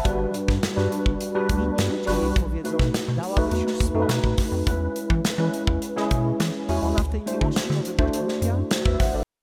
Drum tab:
HH |x-x-x-x-x-x-x-o-|x-x-x-o-x-x-x-o-|x-x-x-x-x-x-x-o-|x-x-x-x-x-x-x-o-|
SD |---ooo------o-o-|---oo----o--o-o-|----o----o--o---|----oo---o--o-o-|
BD |o--o---o--o-----|o--o---o--o--oo-|o--o---o--o-----|o--o---o-----oo-|